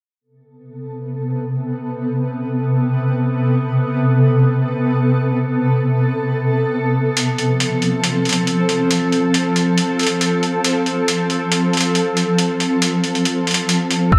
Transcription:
0.21 C3 B3 A4
7.17 F3 C4, closed hi-hat
7.38 closed hi-hat
7.60 closed hi-hat
7.82 closed hi-hat
8.04 closed hi-hat
8.25 closed hi-hat
8.29 closed hi-hat
8.33 closed hi-hat
8.47 closed hi-hat
8.69 closed hi-hat
8.91 closed hi-hat
9.12 closed hi-hat
9.34 closed hi-hat
9.56 closed hi-hat
9.78 closed hi-hat
9.99 closed hi-hat
10.03 closed hi-hat
10.07 closed hi-hat
10.21 closed hi-hat
10.43 closed hi-hat
10.64 closed hi-hat
10.86 closed hi-hat
11.08 closed hi-hat
11.30 closed hi-hat
11.52 closed hi-hat
11.73 closed hi-hat
11.77 closed hi-hat
11.81 closed hi-hat
11.95 closed hi-hat
12.17 closed hi-hat
12.38 closed hi-hat
12.60 closed hi-hat
12.82 closed hi-hat
13.04 closed hi-hat
13.15 closed hi-hat
13.25 closed hi-hat
13.47 closed hi-hat
13.51 closed hi-hat
13.54 closed hi-hat
13.69 closed hi-hat
13.91 closed hi-hat
14.12 A1 E6, kick, closed hi-hat

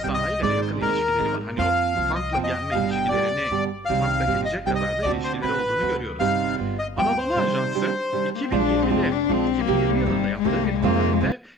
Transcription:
0.03 C2 C3 D#3 G3 C4 G4 G5
0.14 D#5
0.42 G#1 D#3 G#3 C4 D#4 G#4 D5
0.62 C5
0.80 D#2 D#3 G#3 C4 D#4 G#4 A#4
1.18 G#1 D#3 G#3 C4 D#4 G#4
1.57 F2 F3 A#3 C4 F4 F5
1.96 C2 F3 A#3 C4 F4
2.15 D#5
2.33 F2 F3 A#3 C4 F4 G5
2.44 D#5
2.71 G1 B2 D3 G3 B3 G4 F5
2.91 G5
3.09 D2 B2 D3 D5
3.13 G3 B3 G4
3.51 G1 B2 D3 G3 B3 G4
3.85 C2 C3 D#3 F5
3.90 G3 C4 G4
4.26 G1 C3 D#3 G3 C4 G4
4.45 D#5
4.66 C2 C3 D#3 G3 C4 G4 G5
4.75 D#5
5.02 D2 D3 A3 C4 F#4 D5
5.24 C5
5.42 A1 D3 A3 C4 F#4 B4
5.81 D2 D3 A3 C4 F#4
6.19 G1 C3 G3 C4 D#4 G4 F5
6.57 G1 G3 B3 F4
6.79 D#5
6.96 D2 G3 B3 F4 G5
7.18 C5
7.35 C3 D#3 G3 D4 G4
7.74 C3 D#3 G3 D4 G4
8.12 C3 D#3 G3 D4 G4
8.35 A#3
8.42 C4
8.51 A#1 F3 G#3 D4 F4
8.82 C4
8.90 F1 F3 G#3 D4 F4
9.12 D4
9.29 A#1 F3 G#3 C4 D4 F4
9.60 A#3
9.67 C2 C3 D#3 A#3 C4 G4
9.90 G3
10.06 G1 C3 D#3 A#3 C4 G4
10.38 G#3
10.44 C2 C3 D#3 A#3 C4 G4
10.66 G3
10.75 G#3
10.82 F2 C3 D#3 G#3 A#3 C4 F4
11.13 G#3
11.20 C2 C3 D#3 G#3 C4 F4

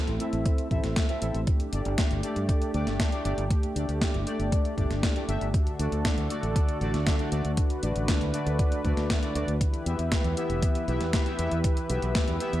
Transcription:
Already playing: A3 C4 E4 A4 E5
0.07 A1, closed hi-hat
0.20 C4 E4 A4 E5, closed hi-hat
0.33 A1, closed hi-hat
0.46 kick, closed hi-hat
0.58 closed hi-hat
0.71 A1 C4 E4 A4 E5, kick, closed hi-hat
0.84 A1, snare, closed hi-hat
0.96 kick, snare, closed hi-hat
1.09 C4 E4 A4 E5, closed hi-hat
1.22 A1 C4 E4 A4 E5, closed hi-hat
1.35 A1, closed hi-hat
1.47 A3 D4 G4, kick, closed hi-hat
1.60 closed hi-hat
1.73 G1 A3 D4 G4 D5, closed hi-hat
1.85 G1, closed hi-hat
1.98 kick, snare, closed hi-hat
2.11 G1, closed hi-hat
2.23 A3 D4 G4 D5, closed hi-hat
2.36 G2, closed hi-hat
2.49 kick, closed hi-hat
2.62 closed hi-hat
2.74 D2 A3 D4 G4 D5, closed hi-hat
2.87 G1, snare, closed hi-hat
3.00 kick, snare, closed hi-hat
3.12 A3 D4 G4 D5, closed hi-hat
3.25 G1 A3 D4 G4 D5, closed hi-hat
3.38 G1, closed hi-hat
3.50 kick, closed hi-hat
3.63 closed hi-hat
3.76 D2 A3 D4 G4 D5, closed hi-hat
3.89 D2, closed hi-hat
4.01 kick, snare, closed hi-hat
4.14 G1, closed hi-hat
4.27 A3 D4 G4 D5, closed hi-hat
4.39 G1, closed hi-hat
4.52 kick, closed hi-hat
4.65 closed hi-hat
4.78 G1 A3 D4 G4 D5, kick, closed hi-hat
4.90 G1, snare, closed hi-hat
5.03 kick, snare, closed hi-hat
5.16 A3 D4 G4 D5, closed hi-hat
5.28 G1 A3 D4 G4 E5, closed hi-hat
5.41 G1, closed hi-hat
5.54 D3 F#4 A4, kick, closed hi-hat
5.67 closed hi-hat
5.79 D2 A3 D4 F#4 D5, closed hi-hat
5.92 D2, closed hi-hat
6.05 kick, snare, closed hi-hat
6.18 D2, closed hi-hat
6.30 A3 D4 F#4 D5, closed hi-hat
6.43 A1, closed hi-hat
6.56 kick, closed hi-hat
6.69 closed hi-hat
6.81 A1 A3 D4 F#4 D5, closed hi-hat
6.94 D2, snare, closed hi-hat
7.07 kick, snare, closed hi-hat
7.19 A3 D4 F#4 D5, closed hi-hat
7.32 D2 A3 D4 F#4 D5, closed hi-hat
7.45 D2, closed hi-hat
7.57 B4, kick, closed hi-hat
7.70 closed hi-hat
7.83 A1 A3 D4 F#4 D5, closed hi-hat
7.96 A1, closed hi-hat
8.08 kick, snare, closed hi-hat
8.21 D2, closed hi-hat
8.34 A3 D4 F#4 D5, closed hi-hat
8.46 D2, closed hi-hat
8.59 kick, closed hi-hat
8.72 closed hi-hat
8.85 D2 A3 D4 F#4 D5, kick, closed hi-hat
8.97 D2, snare, closed hi-hat
9.10 kick, snare, closed hi-hat
9.23 A3 D4 F#4 D5, closed hi-hat
9.35 D2 A3 D4 F#4 D5, closed hi-hat
9.48 D2, closed hi-hat
9.61 E3 E4 G4 B4, kick, closed hi-hat
9.74 closed hi-hat
9.86 E2 B3 E4 G4 E5, closed hi-hat
9.99 E2, closed hi-hat
10.12 kick, snare, closed hi-hat
10.24 E2, closed hi-hat
10.37 B3 E4 G4 E5, closed hi-hat
10.50 E1, closed hi-hat
10.63 kick, closed hi-hat
10.75 closed hi-hat
10.88 B1 B3 E4 G4 E5, closed hi-hat
11.01 E2, snare, closed hi-hat
11.13 kick, snare, closed hi-hat
11.26 B3 E4 G4 E5, closed hi-hat
11.39 E2 B3 E4 G4 E5, closed hi-hat
11.51 E2, closed hi-hat
11.64 kick, closed hi-hat
11.77 closed hi-hat
11.90 B1 B3 E4 G4 E5, closed hi-hat
12.02 B1, closed hi-hat
12.15 kick, snare, closed hi-hat
12.28 E2, closed hi-hat
12.40 B3 E4 G4 E5, closed hi-hat
12.53 E2, closed hi-hat

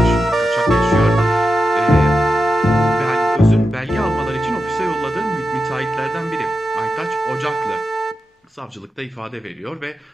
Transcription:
Already playing: A#1 A#2 F3 A#3 D4 G4 A#4 E5
0.32 A#4 D5
0.67 A#1 A#2 F3 A#3 D4 G4 A4 C#5
0.91 A1 A2 E3 A3 C#4 G4
1.17 F4 A4
1.88 D2 D3 A3 C4 F4
2.63 A1 A2 D3 A3 C4 F4
3.38 A1 A2 E3 A3 C#4 G4
3.88 D2 C4 D4 F4 A4

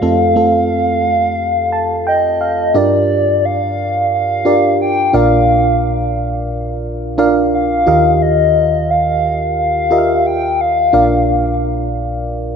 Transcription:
Already playing: F5
0.02 F2 A3 C4 F4 A4
0.36 A3 C4 F4 A4
1.72 A5
2.07 D#5 G5
2.41 F5
2.74 G2 D4 F4 G4 A#4 D5
3.45 F5
4.14 F5
4.45 D4 F4 G4 A#4 D5
4.82 G5
5.13 A#1 A#2 D4 F4 A#4 D5 F5
7.18 D4 F4 A#4 D5 F5
7.54 F5
7.87 D#2 D#3 F4 G4 A#4 D#5 F5
8.22 D#5
8.90 F5
9.59 F5
9.91 F4 G4 A#4 D#5 E5
9.98 F5
10.26 G5
10.61 F5
10.93 A#1 A#2 D4 F4 A#4 D5 F5

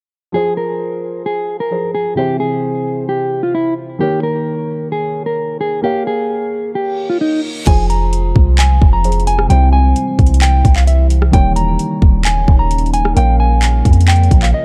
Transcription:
0.32 F3 F4 G#4 C5
0.57 A#4
1.26 G#4
1.60 A#4
1.70 F3 F4 G#4 C5
1.95 G#4
2.15 C3 E3 E4 G4 C5
2.40 G#4
3.09 G4
3.43 F4
3.55 E4
3.99 D#3 A#3 G4 A#4 C#5
4.23 A#4
4.92 G#4
5.26 A#4
5.61 G#4
5.82 A#3 G4 A#4 C#5 F5
6.07 G#4
6.75 G4, reverse cymbal
7.10 F4
7.21 D#4
7.65 F1 C3 F3 G#3 F4 G#4 C5 G#5, kick, closed hi-hat, crash
7.90 A#5, closed hi-hat
8.13 closed hi-hat
8.36 C2, kick
8.59 G#5, clap, closed hi-hat
8.82 F1, kick
8.93 A#5
9.03 F3 F4 G#4 C5, closed hi-hat
9.12 closed hi-hat
9.20 closed hi-hat
9.27 G#5, closed hi-hat
9.39 cross-stick
9.48 C2 C3 E3 G3 E4 C5 G5, closed hi-hat
9.73 G#5
9.96 closed hi-hat
10.19 C2, kick, closed hi-hat
10.26 closed hi-hat
10.34 closed hi-hat
10.42 G5, clap, closed hi-hat
10.65 C2, kick, closed hi-hat
10.76 F5, clap
10.87 E5, closed hi-hat
11.10 closed hi-hat
11.22 cross-stick
11.31 D#1 C#3 D#3 G3 A#3 D#4 C#5 G5, kick, closed hi-hat
11.56 A#5, closed hi-hat
11.79 closed hi-hat
12.02 D#1, kick
12.25 G#5, clap, closed hi-hat
12.48 D#1, kick
12.59 A#5
12.71 closed hi-hat
12.78 closed hi-hat
12.86 closed hi-hat
12.94 G#5, closed hi-hat
13.05 cross-stick
13.14 A#1 F3 A#3 F4 A#4 C#5 F5 G5, closed hi-hat
13.40 G#5
13.62 clap, closed hi-hat
13.85 F2, kick, closed hi-hat
13.93 closed hi-hat
14.01 closed hi-hat
14.08 G5, clap, closed hi-hat
14.16 closed hi-hat
14.23 closed hi-hat
14.31 A#1, kick, closed hi-hat
14.43 F5, clap
14.54 D#5

